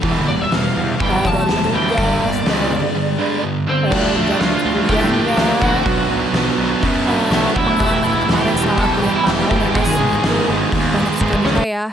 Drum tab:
CC |----------------|----------------|x---------------|----------------|
HH |o---o---o---o---|o---o-----------|----o---o---o---|o---o---o---o---|
SD |----o-------o---|----o-----------|----o-------o---|----o-------o---|
BD |o-------o-o-----|o---------------|o-------o-----o-|o-------o-----o-|

CC |----------------|----------------|
HH |o---o---o---o---|o---o---o-------|
SD |----o-------o---|----o---------o-|
BD |o-------o-----o-|o-------o---oo-o|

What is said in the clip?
gimana? Dari Pengalaman- tugas, dari eh, jam kuliahnya. Eh, pengalaman kemarin selama kuliah 4 tahun ya Nes, Iya. itu banyak suka duka ya.